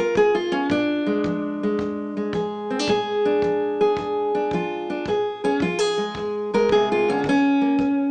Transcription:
0.00 0.12 F2 medium
0.00 0.35 F4 soft
0.00 0.17 A#4 medium
0.15 0.51 D4 medium
0.15 0.35 G#4 medium
0.15 kick medium
0.35 0.53 F4 medium
0.52 0.70 C#4 medium
0.70 1.22 A#2 medium
0.70 2.34 D4 loud
0.70 kick medium
1.06 1.63 G#3 soft
1.24 1.76 F3 medium
1.24 kick medium
1.63 2.16 G#3 soft
1.79 2.31 F2 medium
1.79 kick medium
2.17 5.08 G#3 soft
2.33 2.85 F3 medium
2.33 2.89 G#4 soft
2.33 kick medium
2.70 2.79 C4 soft
2.79 2.89 D4 soft
2.88 3.40 A#2 medium
2.88 3.80 G#4 medium
2.88 kick medium
3.25 4.33 D4 medium
3.42 3.94 F3 medium
3.42 kick medium
3.81 4.53 G#4 medium
3.97 4.49 F2 medium
3.97 kick medium
4.35 4.88 D4 medium
4.51 5.04 F3 medium
4.51 5.08 F4 medium
4.51 kick medium
4.90 5.05 D4 medium
5.06 5.58 A#2 medium
5.06 5.43 G#4 soft
5.06 kick medium
5.44 5.62 C#4 medium
5.44 5.62 G#4 soft
5.60 6.12 F3 medium
5.60 5.79 F4 medium
5.60 kick medium
5.79 6.52 G#4 medium
5.98 6.52 G#3 soft
6.15 6.67 F2 medium
6.15 kick medium
6.54 7.26 G#3 soft
6.54 6.71 A#4 medium
6.69 7.07 C3 medium
6.69 6.89 G#4 loud
6.69 kick medium
6.92 7.08 F4 medium
7.08 7.26 D3 medium
7.08 7.26 C#4 medium
7.24 7.76 D#3 medium
7.24 kick medium
7.29 8.10 C#4 medium
7.61 7.79 A#3 soft
7.79 8.10 A#3 medium
7.79 kick medium

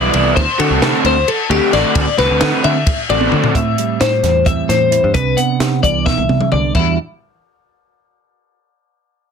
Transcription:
0.00 0.13 E3 medium
0.00 0.14 G3 medium
0.00 0.14 B3 medium
0.00 0.14 E4 loud
0.00 0.36 D5 medium
0.14 0.33 C2 medium
0.14 0.37 E3 medium
0.14 0.37 G3 medium
0.14 0.38 B3 loud
0.14 0.38 E4 medium
0.14 ride medium
0.36 0.46 D2 loud
0.36 0.59 C5 loud
0.36 kick loud
0.36 ride loud
0.59 0.69 D3 medium
0.59 0.81 D3 medium
0.59 0.82 A3 loud
0.59 0.82 C4 loud
0.59 0.82 F#4 loud
0.59 1.05 A4 medium
0.59 ride medium
0.70 0.80 C2 medium
0.82 0.91 C3 loud
0.82 1.12 D3 medium
0.82 1.12 A3 medium
0.82 1.12 C4 medium
0.82 1.12 F#4 medium
0.82 snare loud
0.82 ride loud
1.04 1.23 D2 loud
1.04 1.28 C5 medium
1.04 ride medium
1.28 1.50 A4 medium
1.28 ride loud
1.50 1.59 D2 medium
1.50 1.72 D3 medium
1.50 1.73 A3 medium
1.50 1.73 C4 medium
1.50 1.73 F#4 loud
1.50 1.73 G4 medium
1.50 ride medium
1.73 1.83 A1 medium
1.73 2.03 D3 medium
1.73 2.03 A3 medium
1.73 2.03 C4 medium
1.73 2.03 F#4 medium
1.73 2.18 D5 medium
1.73 snare soft
1.73 ride medium
1.95 2.05 D2 loud
1.95 kick loud
1.95 ride loud
2.18 2.28 C2 medium
2.18 2.41 D3 medium
2.18 2.41 A3 medium
2.18 2.42 C4 medium
2.18 2.42 F#4 loud
2.18 2.64 B4 medium
2.18 snare soft
2.18 ride medium
2.31 2.40 D2 medium
2.41 2.51 D3 loud
2.41 2.72 D3 medium
2.41 2.72 A3 medium
2.41 2.72 C4 medium
2.41 2.72 F#4 medium
2.41 snare loud
2.41 ride loud
2.64 2.83 D3 medium
2.64 3.09 E5 medium
2.64 ride medium
2.87 kick loud
2.87 ride loud
3.10 3.28 A1 medium
3.10 3.30 D3 medium
3.10 3.31 A3 medium
3.10 3.31 C4 medium
3.10 3.31 F#4 medium
3.10 3.56 D5 medium
3.10 ride medium
3.21 high tom medium
3.31 3.55 D3 medium
3.31 3.52 D3 medium
3.31 3.55 A3 medium
3.31 3.55 C4 medium
3.31 3.55 F#4 medium
3.31 mid tom medium
3.44 floor tom loud
3.55 3.74 A2 loud
3.55 4.70 A2 medium
3.55 4.45 C4 medium
3.55 4.02 E5 medium
3.55 kick loud
3.55 closed hi-hat loud
3.78 5.37 G3 medium
3.78 closed hi-hat medium
4.01 4.20 A2 medium
4.01 4.47 C5 medium
4.01 snare medium
4.01 closed hi-hat medium
4.23 4.61 E2 medium
4.23 5.17 E3 medium
4.23 snare soft
4.23 closed hi-hat medium
4.46 5.13 C4 medium
4.46 4.69 E5 medium
4.46 kick medium
4.46 closed hi-hat medium
4.69 5.16 E2 medium
4.69 4.97 A2 medium
4.69 5.14 C5 medium
4.69 snare soft
4.69 closed hi-hat medium
4.91 5.03 E4 medium
4.91 closed hi-hat medium
5.03 5.13 G2 medium
5.03 5.15 G4 medium
5.14 5.34 C2 loud
5.14 5.83 C3 medium
5.14 6.72 D4 medium
5.14 5.38 B4 loud
5.14 kick loud
5.14 closed hi-hat medium
5.37 6.72 B3 medium
5.37 5.83 F#5 medium
5.37 closed hi-hat medium
5.60 5.79 C3 medium
5.60 snare loud
5.60 closed hi-hat medium
5.83 6.12 C2 medium
5.83 6.52 E3 medium
5.83 6.06 D5 medium
5.83 kick medium
5.83 closed hi-hat medium
6.06 6.28 B2 medium
6.06 6.52 E5 medium
6.06 kick loud
6.06 snare medium
6.18 6.28 C2 medium
6.28 6.39 C2 loud
6.28 6.52 C3 medium
6.28 high tom medium
6.41 mid tom medium
6.52 6.71 C2 medium
6.52 6.75 D3 medium
6.52 6.75 D5 medium
6.52 mid tom loud
6.75 6.97 E2 medium
6.75 6.97 E3 medium
6.75 6.97 G3 medium
6.75 6.98 D4 medium
6.75 6.97 E4 medium
6.75 kick medium
6.75 crash medium
6.79 6.98 F#4 medium

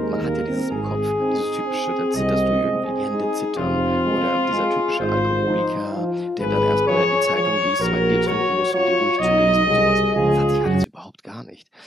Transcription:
0.00 0.20 D#2 soft
0.00 0.22 G#3 soft
0.00 0.47 D#4 medium
0.00 0.67 A#4 soft
0.21 0.46 D#2 soft
0.21 0.46 A#3 soft
0.47 0.71 C4 soft
0.71 1.11 G#1 soft
0.71 2.17 G#4 medium
0.71 2.14 G#4 medium
1.19 1.35 C4 soft
1.19 1.68 D#4 soft
1.66 2.63 C4 medium
1.66 1.83 C4 soft
2.15 2.56 C2 soft
2.15 2.87 D#5 medium
2.15 2.69 D#5 medium
2.63 2.79 G#3 soft
2.63 3.10 C4 soft
2.85 3.39 G#4 medium
2.85 3.59 G#4 medium
3.10 3.26 G#3 soft
3.10 3.56 D#4 medium
3.56 3.97 F1 medium
3.56 4.50 C4 medium
3.56 4.97 F4 medium
3.56 4.99 F4 medium
4.05 4.21 G#3 soft
4.52 4.68 G#3 soft
4.52 5.00 G#4 medium
5.00 5.39 G#1 medium
5.00 5.46 F4 medium
5.00 5.69 C5 medium
5.47 5.63 F3 soft
5.47 5.95 D#4 medium
5.94 6.10 F3 medium
5.94 6.40 F4 medium
6.41 6.80 G#1 medium
6.41 7.51 G#4 medium
6.41 6.84 B4 medium
6.41 6.85 B4 medium
6.87 7.04 F3 soft
6.87 7.33 C#5 medium
7.33 7.50 F3 soft
7.33 7.83 C#5 medium
7.33 7.80 C#5 medium
7.80 8.19 A#1 medium
7.80 8.69 F#4 medium
7.80 8.29 A#4 medium
7.80 8.26 A#4 medium
8.27 8.43 F#3 medium
8.27 8.73 C#5 medium
8.73 8.89 F#3 medium
8.73 9.19 F4 medium
8.73 9.18 C#5 medium
8.73 9.21 C#5 medium
9.18 9.59 B1 medium
9.18 9.36 F#3 medium
9.18 9.66 D#4 medium
9.18 10.13 D#5 medium
9.18 10.16 D#5 medium
9.67 10.08 C2 medium
9.67 9.83 F#3 soft
9.67 10.17 G#4 medium
10.14 10.57 C#2 medium
10.14 10.32 F3 soft
10.14 10.65 F4 medium
10.14 10.66 G#4 medium
10.65 10.84 F#2 medium
10.65 10.84 C#4 medium
10.65 10.84 F#4 medium

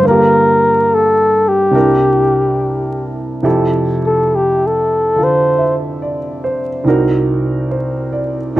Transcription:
0.00 1.71 G2 soft
0.00 1.73 D3 soft
0.05 1.74 A#3 soft
0.05 1.76 F4 soft
0.05 0.96 A#4 medium
0.11 1.77 G4 soft
0.94 1.50 A4 medium
1.48 3.19 G4 medium
1.71 3.44 C2 soft
1.71 3.41 C3 soft
1.71 3.45 D4 soft
1.71 3.42 E4 soft
1.75 3.46 A#4 soft
3.43 6.84 F2 soft
3.43 6.84 C3 soft
3.43 6.84 E4 soft
3.43 6.85 G4 soft
3.43 5.18 A4 medium
4.06 4.37 A4 medium
4.36 4.68 G4 medium
4.66 5.25 A4 medium
5.16 6.85 D3 soft
5.16 6.86 F4 soft
5.16 6.87 A4 soft
5.24 5.76 C5 medium
5.59 6.18 E5 soft
6.02 6.68 D5 soft
6.44 7.03 C5 soft
6.84 8.53 C2 soft
6.84 8.53 C3 soft
6.84 8.54 D#4 soft
6.88 8.55 F#4 soft
6.88 8.55 A#4 medium
7.71 8.36 C5 soft
8.13 8.59 D5 soft
8.56 8.59 C3 soft

